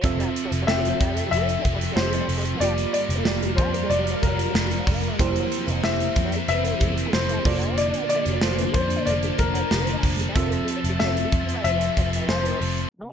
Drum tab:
HH |xxxx-xxxxxxx-xox|xxxx-xxxxxxx-xox|xxxx-xxxxxxx-xox|xxxx-xxxxxxx-xox|
SD |----o-------o---|----o-------o---|----o-------o---|----o-------o---|
BD |o-----o---o-----|------o---o---o-|o-----o---o---o-|------o---o---o-|

HH |xxxx-xxxxxxx-xox|
SD |----o-------o---|
BD |o-----o---o-----|